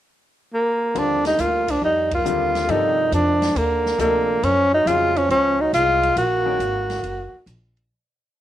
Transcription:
0.54 1.00 A#3 medium
0.94 1.37 D#2 medium
0.94 1.62 D3 soft
0.94 1.26 F3 medium
0.94 1.62 G3 soft
0.94 1.62 C4 soft
0.94 1.62 F4 soft
0.94 1.62 A#4 soft
0.94 ride soft
0.98 1.26 D4 medium
1.25 1.41 G3 medium
1.25 1.42 D#4 medium
1.25 snare soft
1.25 ride soft
1.39 1.81 D2 medium
1.39 1.71 A#3 medium
1.39 1.72 F4 medium
1.39 hi-hat pedal soft
1.39 ride medium
1.68 1.83 F3 medium
1.68 1.83 D4 medium
1.68 kick soft
1.68 ride medium
1.82 2.24 F2 medium
1.82 2.10 G3 medium
1.82 2.11 D#4 medium
2.11 2.70 A#3 medium
2.11 2.72 F4 medium
2.11 kick medium
2.11 ride medium
2.25 2.67 D#2 medium
2.25 2.92 D3 medium
2.25 2.92 G3 soft
2.25 2.92 C4 soft
2.25 2.93 F4 soft
2.25 2.92 A#4 medium
2.25 hi-hat pedal medium
2.55 snare soft
2.55 ride soft
2.68 3.11 G2 medium
2.68 3.36 C3 medium
2.68 3.36 F3 soft
2.68 3.11 G3 medium
2.68 3.35 A#3 soft
2.68 3.36 D#4 soft
2.68 3.13 D#4 medium
2.68 3.36 A4 medium
2.68 ride soft
3.11 3.54 F2 medium
3.11 3.58 F3 medium
3.11 3.59 D4 medium
3.11 hi-hat pedal soft
3.11 ride medium
3.42 snare soft
3.42 ride soft
3.55 3.98 D#2 medium
3.55 4.00 D3 medium
3.55 4.00 A#3 medium
3.55 ride soft
3.86 snare soft
3.98 4.41 D2 medium
3.98 4.42 C3 soft
3.98 4.45 D3 medium
3.98 4.42 F3 soft
3.98 4.42 A#3 soft
3.98 4.46 A#3 medium
3.98 4.43 A4 medium
3.98 4.42 D#5 soft
3.98 hi-hat pedal soft
3.98 ride medium
4.43 4.85 F#2 medium
4.43 4.71 F3 medium
4.43 4.73 C#4 medium
4.43 ride medium
4.72 4.88 F#3 medium
4.72 4.89 D#4 loud
4.86 5.28 F2 medium
4.86 5.13 C#3 soft
4.86 5.13 F#3 soft
4.86 5.17 G#3 medium
4.86 5.13 C4 soft
4.86 5.14 F4 soft
4.86 5.19 F4 medium
4.86 5.14 G#4 soft
4.86 hi-hat pedal medium
4.86 ride medium
5.16 5.30 F3 medium
5.16 5.31 C#4 medium
5.16 ride soft
5.29 5.71 C#2 medium
5.29 5.63 F3 medium
5.29 5.62 C#4 medium
5.29 ride soft
5.61 5.74 F#3 medium
5.61 5.74 D#4 medium
5.73 6.15 C2 medium
5.73 6.14 G#3 medium
5.73 6.14 F4 loud
5.73 hi-hat pedal medium
5.73 ride medium
6.03 ride soft
6.16 6.58 A#1 medium
6.16 7.43 A#3 medium
6.16 7.44 F#4 medium
6.16 ride medium
6.45 6.58 D#3 medium
6.45 6.58 G#3 medium
6.45 6.59 C#4 medium
6.45 6.59 F#4 medium
6.45 6.59 A#4 medium
6.59 7.02 G#1 medium
6.59 hi-hat pedal soft
6.59 ride medium
6.89 snare soft
6.89 ride soft
7.03 7.31 F#1 medium
7.03 ride medium
7.33 muted upright bass stroke soft
7.46 7.89 A#1 medium
7.46 hi-hat pedal soft
7.46 ride medium
7.77 ride soft

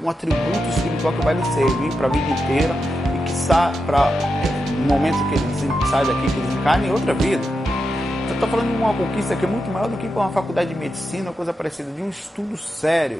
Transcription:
0.31 0.72 A#1 medium
0.31 2.12 A#2 medium
0.31 2.12 D3 medium
0.31 2.13 A#3 medium
0.31 2.13 D4 medium
0.31 2.14 F4 medium
0.31 0.54 D5 medium
0.31 kick loud
0.52 1.18 F5 medium
0.52 closed hi-hat medium
0.76 1.18 A#1 medium
0.76 kick loud
0.76 snare medium
0.99 closed hi-hat medium
1.20 1.64 A#1 medium
1.20 1.44 F5 medium
1.20 kick medium
1.42 1.67 A#5 medium
1.42 closed hi-hat medium
1.62 2.12 C6 medium
1.68 2.10 A#1 loud
1.68 kick loud
1.68 snare loud
1.91 closed hi-hat medium
2.10 2.35 A5 medium
2.10 kick medium
2.14 2.56 F1 medium
2.14 3.96 F2 medium
2.14 3.96 C3 medium
2.14 3.97 F3 medium
2.14 3.97 A3 medium
2.14 3.97 C4 medium
2.14 3.98 F4 loud
2.31 2.57 G5 medium
2.37 closed hi-hat medium
2.56 2.80 F1 medium
2.56 3.02 F5 medium
2.56 kick medium
2.60 snare loud
2.82 3.04 F1 medium
2.82 closed hi-hat medium
3.03 3.47 F1 medium
3.03 3.69 F5 medium
3.03 kick loud
3.28 closed hi-hat medium
3.51 3.93 F2 medium
3.51 kick loud
3.51 snare loud
3.74 closed hi-hat medium
3.97 4.40 G1 loud
3.97 5.80 G2 medium
3.97 5.80 D3 medium
3.97 5.81 G3 medium
3.97 5.81 B3 loud
3.97 5.82 D4 loud
3.97 5.83 G4 loud
3.97 4.22 D5 medium
3.97 kick loud
4.20 4.90 G5 medium
4.20 closed hi-hat medium
4.44 4.86 G1 loud
4.44 kick medium
4.44 snare loud
4.67 closed hi-hat medium
4.90 5.32 G1 medium
4.90 5.12 G5 medium
4.90 kick loud
5.12 5.72 B5 medium
5.12 closed hi-hat medium
5.36 5.78 G1 loud
5.36 kick loud
5.36 snare loud
5.48 snare soft
5.58 closed hi-hat medium
5.70 5.82 C6 medium
5.80 6.24 C2 medium
5.80 7.64 C3 medium
5.80 7.64 E3 medium
5.80 7.65 G3 medium
5.80 7.65 E4 medium
5.80 7.66 G4 loud
5.80 6.02 D6 medium
5.80 kick loud
6.03 6.69 D6 medium
6.03 closed hi-hat medium
6.27 6.49 C2 medium
6.27 kick medium
6.27 snare loud
6.50 6.72 C2 medium
6.50 closed hi-hat medium
6.74 7.16 C2 medium
6.74 kick medium
6.96 closed hi-hat medium
7.20 7.62 C3 medium
7.20 kick medium
7.20 snare loud
7.43 closed hi-hat medium
7.65 11.24 C2 medium
7.65 11.26 C3 medium
7.65 11.28 E3 loud
7.65 11.29 G3 medium
7.65 11.30 C4 medium
7.65 11.25 C6 medium
7.65 kick medium
7.69 11.31 E4 loud

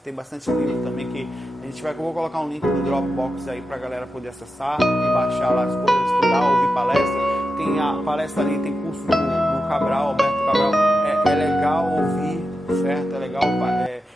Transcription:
0.47 2.59 B1 soft
0.47 2.59 B2 soft
0.47 2.58 F#3 soft
0.47 2.59 B3 soft
0.47 2.59 D#4 soft
0.47 2.60 B4 soft
2.62 4.75 C#2 soft
2.62 4.75 C#3 soft
2.62 4.74 F#3 soft
2.62 4.74 C#4 soft
2.62 4.75 G#4 soft
2.62 4.75 B4 medium
4.78 6.90 B1 soft
4.78 6.91 B2 soft
4.78 5.29 F#3 soft
4.78 5.30 B3 soft
4.78 5.30 D#4 soft
4.78 5.30 B4 medium
4.78 5.88 D#5 medium
5.49 6.01 F#3 soft
5.49 6.01 B3 soft
5.49 6.01 D#4 soft
5.49 6.01 B4 soft
5.88 6.21 B4 medium
6.21 6.73 F#3 soft
6.21 6.73 B3 soft
6.21 6.73 D#4 soft
6.21 6.33 A#4 medium
6.21 6.73 B4 medium
6.34 6.41 A#4 soft
6.41 6.91 B4 medium
6.93 9.05 C#2 soft
6.93 9.05 C#3 soft
6.93 7.44 G#3 soft
6.93 7.45 C#4 soft
6.93 7.45 F#4 soft
6.93 7.45 B4 medium
6.93 7.99 C#5 medium
7.65 8.16 G#3 soft
7.65 8.17 C#4 soft
7.65 8.17 F#4 soft
7.65 8.17 A#4 soft
8.36 8.88 G#3 soft
8.36 8.88 C#4 medium
8.36 8.88 F#4 soft
8.36 8.88 C#5 medium
9.08 11.21 E2 soft
9.08 11.21 E3 soft
9.08 9.59 G#3 medium
9.08 9.60 B3 soft
9.08 9.60 E4 soft
9.08 9.60 B4 medium
9.12 10.19 E5 medium
9.80 10.32 G#3 soft
9.80 10.32 B3 soft
9.80 10.32 E4 soft
9.80 10.32 B4 soft
10.19 10.55 C#5 medium
10.53 11.04 G#3 soft
10.53 11.04 D#4 soft
10.53 11.04 E4 soft
10.53 11.04 B4 medium
10.53 10.71 B4 medium
10.73 11.22 D#5 medium
11.24 13.37 F#1 soft
11.24 13.37 F#2 soft
11.24 11.75 F#3 soft
11.24 11.76 A#3 soft
11.24 11.76 C#4 soft
11.24 11.76 A#4 medium
11.24 12.30 F#5 medium
11.97 12.48 F#3 soft
11.97 12.48 A#3 soft
11.97 12.48 C#4 soft
11.97 12.48 G#4 soft
12.68 13.20 F#3 medium
12.68 13.20 A#3 soft
12.68 13.20 C#4 soft
12.68 13.20 A#4 medium
13.41 13.86 B1 soft
13.41 13.86 B2 soft
13.41 13.86 F#3 soft
13.41 13.86 B3 soft
13.41 13.86 D#4 soft
13.41 13.86 B4 medium
13.41 13.86 F#5 medium

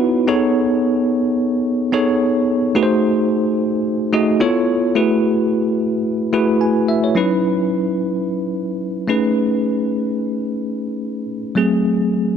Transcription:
0.00 0.27 B3 medium
0.00 0.28 D#4 medium
0.00 0.30 E4 medium
0.00 0.30 F#4 medium
0.00 0.28 B4 loud
0.00 0.29 C#5 loud
0.27 1.16 B3 loud
0.27 1.16 D#4 medium
0.27 1.17 G#4 medium
0.27 1.17 A4 medium
0.27 1.17 C#5 loud
1.93 2.60 B3 medium
1.93 2.60 D#4 medium
1.93 2.60 G#4 medium
1.93 2.60 A4 medium
1.93 2.60 C#5 loud
2.75 3.64 A3 medium
2.75 3.64 D#4 medium
2.75 3.64 F#4 medium
2.75 3.64 G#4 medium
2.75 2.83 B4 medium
2.83 3.68 C5 loud
4.13 4.40 A3 medium
4.13 4.40 D#4 medium
4.13 4.41 F#4 medium
4.13 4.41 G#4 medium
4.13 4.41 D#5 loud
4.40 4.86 B3 loud
4.40 4.86 E4 medium
4.40 4.86 F4 medium
4.40 4.86 A4 medium
4.40 4.86 C#5 loud
4.95 5.84 A3 medium
4.95 5.84 E4 medium
4.95 5.84 F#4 medium
4.95 5.85 G#4 medium
4.95 5.85 B4 medium
6.33 7.00 A3 medium
6.33 7.00 E4 medium
6.33 7.00 F#4 medium
6.33 7.01 G#4 medium
6.33 7.01 B4 loud
6.61 6.87 G#5 medium
6.88 7.03 E5 medium
7.04 7.30 C#5 medium
7.15 9.04 F#3 medium
7.15 9.04 C#4 medium
7.15 9.05 D#4 medium
7.15 9.05 E4 medium
7.15 9.05 B4 medium
9.08 11.24 A3 medium
9.08 11.24 C#4 medium
9.08 11.25 D#4 medium
9.08 11.25 G#4 medium
9.08 11.25 B4 medium
11.55 12.36 F#3 medium
11.55 12.36 A3 medium
11.55 12.36 C4 medium
11.55 12.36 G#4 medium

